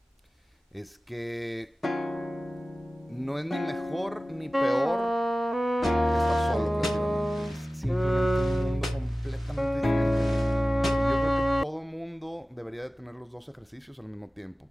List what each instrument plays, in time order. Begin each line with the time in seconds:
1.83 hollow-body jazz guitar D#3 F#3 C#4 F4
3.51 hollow-body jazz guitar F#3 C#4 F4
4.54 tenor saxophone C#4
4.86 tenor saxophone A#3
5.53 tenor saxophone B3
5.82 upright bass D#2, hollow-body jazz guitar D#3 F#3 C#4, tenor saxophone A#3, brush sweep, snare
5.87 hollow-body jazz guitar F4
6.54 tenor saxophone G#3
6.83 brush sweep, snare, hi-hat pedal
7.83 upright bass A#1, brush sweep
7.88 tenor saxophone F#3
8.83 brush sweep, snare, hi-hat pedal
9.58 tenor saxophone C#4
9.83 upright bass A#1, hollow-body jazz guitar G#3 C#4 E4, brush sweep
10.84 brush sweep, snare, hi-hat pedal